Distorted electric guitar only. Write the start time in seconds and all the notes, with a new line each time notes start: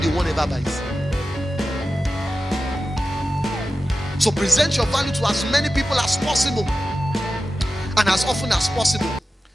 Already playing: F#2 C#3 F#3
0.20 F#2 C#3 F#3
0.44 F#2 C#3
0.65 B2 F#3 B3
0.90 F#2 C#3
1.13 F#2 C#3 F#3
1.36 F#2 C#3
1.58 C3 G3 C4
1.82 F#2 C#3
2.05 F#2 C#3 F#3
2.51 C3 G3 C4
2.74 F#2 C#3
2.97 F#2 C#3 F#3
3.21 F#2 C#3
3.44 A2 E3 A3
3.67 F#2 C#3
3.90 F#2 C#3 F#3
4.12 F#2 C#3
4.36 B2 F#3 B3
4.59 F#2 C#3
4.81 F#2 C#3 F#3
5.06 F#2 C#3
5.29 C3 G3 C4
5.53 F#2 C#3
5.75 F#2 C#3 F#3
6.20 C3 G3 C4
6.45 F#2 C#3
6.66 F#2 C#3 F#3
6.91 F#2 C#3
7.15 A2 E3 A3
7.37 F#2 C#3
7.60 F#2 C#3 F#3
7.83 F#2 C#3
8.06 B2 F#3 B3
8.30 F#2 C#3
8.52 F#2 C#3 F#3
8.76 F#2 C#3
8.99 C3 G3 C4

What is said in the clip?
the one ever buys. So present your value to as many people as possible and as often as possible.